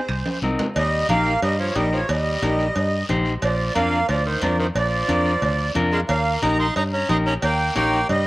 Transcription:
Already playing: C5
0.09 C2, high conga, high timbale, long guiro
0.26 high conga, high timbale
0.42 C2 C4 D#4 A#4, low timbale, short guiro
0.59 low conga, low timbale, short guiro
0.76 D#2 G3 D#5, cowbell, high conga, long guiro
1.09 A#1 A#3 D#4 G4 A#4 F5, cowbell, high conga, short guiro
1.26 short guiro
1.42 G2 G3 D#5, cowbell, high conga, long guiro
1.59 F3 C#5
1.75 A#1 G3 D#4 G4 A#4 D#5, cowbell, high conga, short guiro
1.92 F3 C#5, short guiro
2.08 D#2 G3 D#5, cowbell, high conga, long guiro
2.42 A#1 D#4 G4 A#4, cowbell, high conga, short guiro
2.59 short guiro
2.76 G2, cowbell, high conga, long guiro
3.09 A#1 D#4 G4 C5, cowbell, high conga, low conga, short guiro
3.25 short guiro
3.42 A#1 F3 D5, cowbell, high conga, long guiro
3.75 F2 A#3 D4 F4 A#4 F5, cowbell, high conga, short guiro
3.92 short guiro
4.08 D2 F3 D5, cowbell, high conga, long guiro
4.26 D#3 C5
4.42 F2 F3 D4 F4 A#4 D5, cowbell, high conga, low timbale, short guiro
4.59 D#3 C5, short guiro
4.75 A#1 F3 D5, cowbell, high conga, long guiro
5.08 F2 D4 F4 A#4, cowbell, high conga, short guiro
5.26 short guiro
5.42 D2, cowbell, high conga, low conga, long guiro
5.75 F2 D4 F4 A#4, cowbell, high conga, low conga, short guiro
5.92 G#3 F5, short guiro
6.09 D#2 A#3 F5, cowbell, high conga, long guiro
6.42 A#1 D#4 G4 A#4 A#5, cowbell, high conga, short guiro
6.59 D#4 C6, short guiro
6.76 G2 D#4 A#5, cowbell, high conga, long guiro
6.93 C#4 A#5
7.09 A#1 D#4 G4 A#4 C6, cowbell, high conga, short guiro
7.26 C#4 A#5, short guiro
7.42 D#2 A#3 G5, cowbell, high conga, long guiro
7.75 A#1 A#3 D#4 G4 C#5 G5, cowbell, high conga, short guiro
7.93 short guiro
8.09 G2 G3 D#5, cowbell, high conga, low conga, long guiro

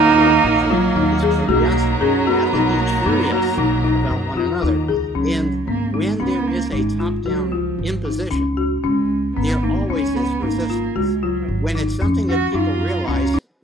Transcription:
Already playing: D#2 A#3 D#4 C#5 F#5
0.18 D#4
0.44 A#1
0.70 F#3 F4
0.96 D#2 D#4
1.23 G#4
1.48 B1 F#3 A#3 F#4 A#4 A#5
2.01 F#2 C#4 G#4
2.27 B3 F#4
2.53 B1 D#4
2.80 A#3
3.06 F#2 B3 D#4
3.32 A#3 F#4
3.57 B1 D#4
3.84 D#4
4.10 F#2
4.36 F2 F4
4.62 D#2 D#4
4.88 C#2 G#4
5.15 C#2 F#3 C#4
5.67 G#1 A#3 B3
5.94 G#3 D#4
6.20 C#2 B3 C#4
6.47 A#3
6.72 G#1 G#3 D#4
6.99 F4
7.25 C#2 F#3 F#4
7.52 F3 F4
7.78 G#1
8.05 D#4
8.31 C#2 C#4
8.57 F#4
8.84 C#2 G#3 C#4
9.36 G#1 B3
9.63 A#3 D#4
9.89 C#2 C#4
10.16 B3
10.42 G#1 A#3 D#4
10.70 F4
10.96 C#2 G#3 F#4
11.23 F#3 F4
11.48 G#1
11.75 D#4
12.02 F2 C#4
12.29 F#4
12.54 F#2 F#3 D#4 F4 F5 A#5
13.08 C#2 C#4
13.34 D#4

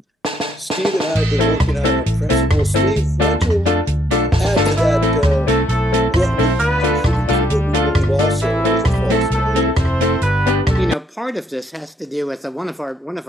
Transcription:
0.25 snare
0.40 snare
0.70 snare
0.85 snare
1.00 snare
1.15 A1, crash
1.39 A3 C4 E4 A4, closed hi-hat
1.60 C2, kick, cross-stick, closed hi-hat
1.84 A3 C4 E4 A4, closed hi-hat
2.05 A1 E4 A4, closed hi-hat
2.29 C2 A3 C4 E4 A4, closed hi-hat
2.50 G1 E4 A4, kick, cross-stick, closed hi-hat
2.74 A3 C4 E4 A4, closed hi-hat
2.96 D2, closed hi-hat
3.20 A3 D4 F4 A4, closed hi-hat
3.41 F2, kick, cross-stick, closed hi-hat
3.66 A3 D4 F4 A4, closed hi-hat
3.87 D2 F4 A4, closed hi-hat
4.11 B1 A3 D4 F4 A4, closed hi-hat
4.32 A1 F4 A4, kick, snare
4.45 snare
4.56 G1 A3 D4 F4 A4, snare
4.67 snare
4.77 A1 E3 A3 C4 E4, closed hi-hat
5.02 A3 C4 E4 A4, closed hi-hat
5.23 D2 G3 G4, kick, cross-stick, closed hi-hat
5.47 C2 A3 C4 E4 A4, closed hi-hat
5.68 B1 A3 C4 E4 A4, closed hi-hat
5.92 A3 C4 E4 A4, closed hi-hat
6.14 A1 C4 E4 A4 C5, kick, cross-stick, closed hi-hat
6.38 B1 A3 C4 E4 A4, open hi-hat
6.59 D2 B3 D4 F4 B4, closed hi-hat
6.82 A3 D4 F4 A4, closed hi-hat
7.04 B1 A3 A4, kick, cross-stick, closed hi-hat
7.28 C2 G3 A3 D4 F4 G4 A4, closed hi-hat
7.50 D2, closed hi-hat
7.73 F3 A3 D4 F4 A4, closed hi-hat
7.95 G1, kick, cross-stick, closed hi-hat
8.19 A3 D4 F4 A4, closed hi-hat
8.40 A1 E3 A3 C4 E4, closed hi-hat
8.64 A3 C4 E4 A4, closed hi-hat
8.85 B1 G3 G4, kick, cross-stick, closed hi-hat
9.10 A3 C4 E4 A4, closed hi-hat
9.30 C2 A3 C4 E4 A4, closed hi-hat
9.55 A3 C4 E4 A4, closed hi-hat
9.76 F1 C4 E4 A4 C5, kick, cross-stick, closed hi-hat
10.00 A3 C4 E4 A4, closed hi-hat
10.21 G1 B3 D4 G4 B4, closed hi-hat
10.46 B3 D4 G4 B4, closed hi-hat
10.67 B1 A3 A4, kick, cross-stick, closed hi-hat

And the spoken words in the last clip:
Steve and I have been working on a principle. Steve, why don't you add to that? Uh, what would contribute to what we believe also is a false narrative? You know, part of this has to do with uh, one of our one of